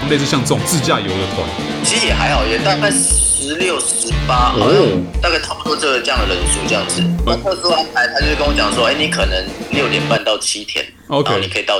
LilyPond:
<<
  \new Staff \with { instrumentName = "Distorted electric guitar" } { \clef bass \time 4/4 \key d \minor \tempo 4 = 118 <d a d'>8 <d a>8 <f c' f'>8 r8 <g d' g'>4 <d a d'>8 <a e' a'>8 | <d a d'>8 <c g c'>8 <d a d'>8 r2 r8 | <d a d'>8 <c g c'>8 <d a d'>8 r2 r8 | <f, c f>8 <d a d'>8 <f, c f>8 r2 r8 |
<f, c f>8 <d a d'>8 <f, c f>8 r4. <d a d'>4 | }
  \new DrumStaff \with { instrumentName = "Drums" } \drummode { \time 4/4 sn8 sn8 sn8 sn8 sn16 sn16 sn16 sn16 sn16 sn16 sn16 sn16 | <cymc bd>8 bd8 <hho sn>4 <hho bd>4 <hho sn>4 | <hho bd>8 bd8 <hho sn>4 <hho bd>4 <hho sn>4 | <hho bd>8 bd16 sn16 <hho sn>4 <hho bd>4 <hho sn>4 |
<hho bd>8 bd16 sn16 <hho sn>4 <bd sn>8 sn16 sn16 sn8 sn16 sn16 | }
>>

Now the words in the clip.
类似像这种自驾游的团，其实也还好，也大概十六、十八，好像大概差不多这个这样的人数这样子。特殊安排，他就跟我讲说，哎，你可能六点半到七点然后你可以到。